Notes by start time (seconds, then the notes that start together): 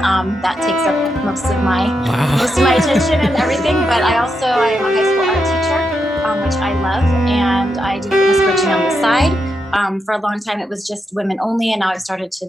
Already playing: C2 G2 C3
0.15 C3
0.59 E4, tabla na
0.69 C2
0.86 D4, tabla na
1.14 C4, tabla ke
1.25 G2
1.43 G2 B3, tabla na, tabla ge
2.00 C3, tabla te
2.15 tabla te
2.29 tabla ke
2.42 tabla te
2.57 C3 F#4, tabla na, tabla ge
2.70 E4
2.84 D4, tabla te
2.99 E4, tabla ge
3.11 C2, tabla tin, tabla ge
3.27 D4
3.40 E4, tabla na
3.65 G2 F#4, tabla tin, tabla ge
3.82 E4
3.95 F#4, tabla na
4.09 E4, tabla ke
4.19 C3
4.23 tabla na
4.51 A4, tabla na
4.74 C3
4.79 G4, tabla na
5.07 tabla na
5.23 F#4
5.27 C2
5.34 tabla na, tabla ge
5.39 E4
5.84 G2
5.89 D4, tabla te
6.03 tabla te
6.17 tabla ke
6.31 C3, tabla te
6.44 C4, tabla na, tabla ge
6.73 tabla ge
6.90 C3 C4
7.01 B3, tabla na, tabla ge
7.44 C2
7.57 tabla te
7.70 tabla te
7.84 tabla ke
7.97 G2, tabla te
8.11 G4, tabla te
8.38 F#4, tabla ke
8.52 C3
8.66 E4, tabla na
8.94 D4, tabla te
9.08 C3
9.20 C4, tabla na, tabla ge
9.60 C2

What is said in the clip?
Um, that takes up most of my wow. most of my attention and everything. But I also I am a high school art teacher um, which I love, and I do fitness coaching on the side. Um, for a long time, it was just women only, and now I've started to